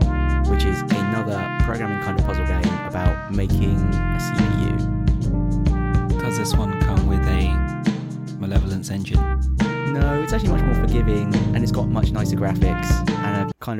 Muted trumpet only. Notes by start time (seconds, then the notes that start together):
0.03 F4
0.47 G4
0.90 F4
1.34 F4
1.78 G4
2.21 D#4
2.65 D4
2.93 D#4
3.52 F4
5.69 G4
6.12 A#4
6.50 G#4
6.56 A4
6.94 F#4
6.99 G4
7.43 F4
9.17 G4
9.60 A#4
10.02 A4
10.46 G4
10.90 F4
12.64 F4
13.08 A4